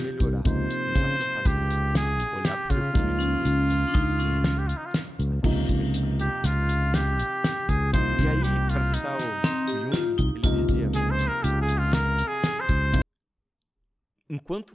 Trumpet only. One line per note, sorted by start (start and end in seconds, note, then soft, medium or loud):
0.47 1.48 C5 loud
1.47 1.96 G4 medium
1.97 2.47 G#4 medium
2.45 2.72 G4 medium
2.70 4.60 F4 medium
4.58 4.69 G4 medium
4.68 4.79 F4 medium
4.77 4.87 D#4 medium
4.86 4.94 F4 medium
6.20 6.47 G4 medium
6.45 6.96 F4 medium
6.94 7.70 G4 medium
7.69 7.93 G#4 medium
7.93 8.44 C5 loud
8.43 8.71 G4 medium
8.69 8.95 F4 medium
8.94 10.19 D#4 medium
10.95 11.12 G#4 medium
11.11 11.29 C5 medium
11.27 11.45 A#4 medium
11.43 11.60 G4 medium
11.61 11.79 G#4 medium
11.78 11.95 F4 medium
11.94 12.29 A#4 loud
12.27 12.62 G#4 medium
12.60 13.02 C5 loud